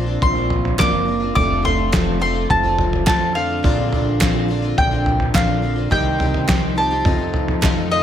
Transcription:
Already playing: A#1 A#2 F3 C4 D4 A#4 D5 A#5
0.06 C4 D4 F4
0.22 A#1 F3 C6, kick, floor tom
0.36 C4 D4 F4
0.50 floor tom
0.65 floor tom
0.78 F#1 A#2 F3 A#3 C4 D4 F4 A#4 D5 D6, kick, snare, clap
0.92 C4 D4 F4
1.06 F3 C4 D4 F4
1.20 C4 D4 F4
1.35 F1 F2 D3 F3 A3 C4 D4 F4 A4 D5 D6, kick, floor tom
1.63 F3 A3 C4 F4 C6, floor tom
1.92 F2 D3 F3 A3 C4 F4, kick, snare, clap
2.20 F3 A3 C4 F4 C6
2.34 F3 A3 C4 F4
2.50 F1 F3 A5, kick, floor tom
2.63 F3 A3 C4 F4
2.79 floor tom
2.93 floor tom
3.06 F2 D3 F3 A3 C4 F4 A5, kick, snare, clap
3.20 F3 A3 C4 F4
3.35 D3 F3 A3 C4 F4 F5
3.49 F3 A3 C4 F4
3.62 A#1 A#2 F3 C4 D4 F4 A#4 D5, kick, floor tom
3.92 F3 C4 D4 F4, floor tom
4.20 A#2 F3 C4 D4 F4, kick, snare, clap
4.48 F3 C4 D4 F4
4.62 C4 D4 F4
4.78 A#1 D3 G5, kick, floor tom
4.91 C4 D4 F4
5.06 floor tom
5.20 floor tom
5.34 A#1 A#2 D3 F3 C4 D4 F4 F5, kick, snare, clap
5.48 C4 D4 F4
5.62 F3 C4 D4 F4
5.76 C4 D4 F4
5.90 C2 C3 D#3 G3 C4 D#4 G4 C5 D#5 G5, kick, floor tom
6.18 D#3 C4 D#4 G4, floor tom
6.34 floor tom
6.47 C3 D#3 C4 D#4 G4, kick, snare, clap
6.75 D#3 F3 C4 D#4 G4 A5
6.91 C4 D#4 G4
7.04 F1 F2 C3 D#3 F3 A3 C4 D#4 F4 A4 D#5, kick, floor tom
7.18 D#3 A3 D#4 F4
7.34 floor tom
7.48 floor tom
7.61 F2 C3 D#3 A3 D#4 F4, kick, snare, clap
7.76 D#3 A3 D#4 F4
7.90 D#3 A3 D#4 F4 D#5

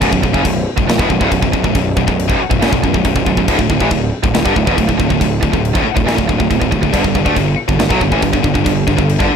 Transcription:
0.01 B0 B1 F#2, kick, crash
0.12 B0 B1 F#2, kick
0.23 B0 B1 F#2, kick
0.33 F#1 F#2 C#3, kick
0.44 B0 B1 F#2, kick, crash
0.77 B0 B1 F#2, kick
0.88 B0 B1 F#2, snare, crash
0.99 E1 E2 B2, kick
1.10 B0 B1 F#2, kick
1.21 D1 D2 A2, kick
1.32 B0 B1 F#2, kick, crash
1.42 B0 B1 F#2, kick
1.53 B0 B1 F#2, kick
1.64 B0 B1 F#2, kick
1.75 B0 B1 F#2, kick, crash
1.97 B0 B1 F#2, kick
2.07 B0 B1 F#2, kick
2.19 crash
2.28 B0 B1 F#2, kick
2.39 muted picked electric bass stroke, muted distorted electric guitar stroke
2.50 B0 B1 F#2, kick
2.61 F#1 F#2 C#3, snare, crash
2.72 B0 B1 F#2, kick
2.83 B0 B1 F#2, kick
2.94 B0 B1 F#2, kick
3.04 B0 B1 F#2, kick, crash
3.16 B0 B1 F#2, kick
3.26 B0 B1 F#2, kick
3.37 B0 B1 F#2, kick
3.48 D1 D2 A2, kick, crash
3.59 D1 D2 A2, kick
3.70 D1 D2 A2, kick
3.80 A1 A2 E3, kick
3.91 D1 D2 A2, kick, crash
4.24 D1 D2 A2, kick
4.34 D1 D2 A2, snare, crash
4.46 G1 G2 D3, kick
4.56 D1 D2 A2, kick
4.67 E1 E2 B2, kick
4.78 D1 D2 A2, kick, crash
4.89 D1 D2 A2, kick
5.00 D1 D2 A2, kick
5.10 D1 D2 A2, kick
5.21 D1 D2 A2, kick, crash
5.43 D1 D2 A2, kick
5.53 D1 D2 A2, kick
5.65 crash
5.75 D1 D2 A2, kick
5.85 muted picked electric bass stroke, muted distorted electric guitar stroke
5.96 D1 D2 A2, kick
6.06 A1 A2 E3, snare, crash
6.18 D1 D2 A2, kick
6.29 D1 D2 A2, kick
6.40 D1 D2 A2, kick
6.50 D1 D2 A2, kick, crash
6.61 D1 D2 A2, kick
6.71 D1 D2 A2, kick
6.83 D1 D2 A2, kick
6.92 G1 G2 D3, kick, crash
7.04 G1 G2 D3, kick
7.15 G1 G2 D3, kick
7.25 D2 D3 A3, kick
7.36 G1 G2 D3, kick, crash
7.68 G1 G2 D3, kick
7.79 G1 G2 D3, snare, crash
7.89 B1 B2 F#3, kick
8.01 G1 G2 D3, kick
8.11 A1 A2 E3, kick
8.22 G1 G2 D3, kick, crash
8.33 G1 G2 D3, kick
8.43 G1 G2 D3, kick
8.54 G1 G2 D3, kick
8.64 G1 G2 D3, kick, crash
8.87 G1 G2 D3, kick
8.97 G1 G2 D3, kick
9.09 crash
9.19 G1 G2 D3, kick
9.30 muted distorted electric guitar stroke, muted picked electric bass stroke

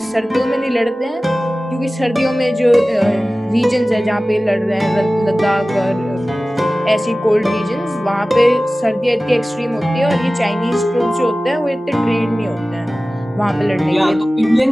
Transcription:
Already playing: A3 C4 A4
0.03 E4
0.30 C4
0.34 B4
1.23 E3 C5
2.16 D5
2.74 C#5
3.01 A2 A3 C#4 F4
3.63 B4
3.91 A3
4.80 E3 A4
5.39 G4
5.68 B2 A4
6.28 C#3
6.57 D3 F3 E4 G4 C5
7.43 F3 D5
8.31 D3 C5
9.20 D3
9.81 E3
10.10 F3 F4 A#4
10.72 G#4
11.00 F4
11.92 A#2 F3 D4
12.57 D4
12.87 C3
13.49 D3
13.79 D#3
14.43 G4

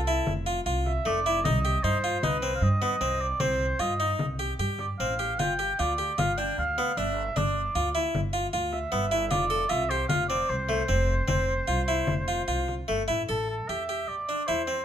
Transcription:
Already playing: C2 A4
0.07 E4, frame drum
0.27 F1, frame drum
0.46 F4
0.66 C2 F4
0.86 E5, frame drum
1.05 F1 A3 D5
1.26 E4
1.44 C2 D#4 D#5, frame drum
1.65 G4
1.84 G2 D#4 C5
2.04 F4, frame drum
2.23 C2 D#4 B4, frame drum
2.42 C4
2.55 F5
2.61 G2 D#5
2.82 B3, frame drum
3.01 C2 C4
3.21 D5
3.40 C2 C4 C5, frame drum
3.60 frame drum
3.79 G2 F4 D#5, frame drum
4.00 D#4, frame drum
4.19 C2, frame drum
4.39 G4, frame drum
4.59 G2 G4, frame drum
4.79 D5, frame drum
4.99 A1 C4 F5, frame drum
5.19 G4
5.39 G1 F4 G5, frame drum
5.59 G4
5.79 D2 F4 D5
5.98 G4, frame drum
6.18 G1 F4 F5, frame drum
6.38 D4 G5
6.58 D2 F5
6.78 B3, frame drum
6.97 G1 D4 E5
7.36 G1 D4 D5, frame drum
7.75 D2 F4
7.95 E4, frame drum
8.14 G1, frame drum
8.33 F4
8.53 D2 F4
8.72 E5, frame drum
8.92 G1 B3
9.11 E4
9.31 F1 F4 D5, frame drum
9.50 A4
9.69 C2 F4 E5
9.90 G4 C5, frame drum
10.09 F1 F4 F5, frame drum
10.29 C4 D5
10.50 C2 C5
10.69 A3, frame drum
10.89 F1 C4
11.28 F1 C4, frame drum
11.68 C2 F4
11.88 E4
12.07 F1, frame drum
12.28 F4
12.48 C2 F4
12.68 frame drum
12.88 G1 A3, frame drum
13.08 A1 E4
13.29 A1 A4
13.50 A4
13.69 E2 G4 E5
13.89 G4
14.08 A1 D5
14.29 D4
14.47 E2 E4 C5
14.67 C4

